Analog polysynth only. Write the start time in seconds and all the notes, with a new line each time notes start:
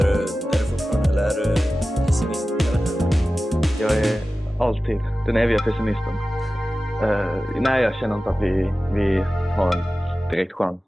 0.01 C#4 D#4 A4 C5
0.40 C#4 D#4 A4 C#5
2.08 C#4 F4 G#4 C5
2.47 C#4 F4 G#4 C5
4.15 C4 D#4 G4 A#4
4.54 C4 D#4 G4 A#4
6.21 C4 D#4 G4 A#4
6.60 C4 D#4 G4 A#4
8.28 C#4 D#4 A4 C5
8.68 C#4 D#4 A4 C5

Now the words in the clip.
är, du, är du fortfarande, eller är du pessimist även här? Jag är alltid den eviga pessimisten. Eh, nej, jag känner inte att vi, vi har en direkt chans.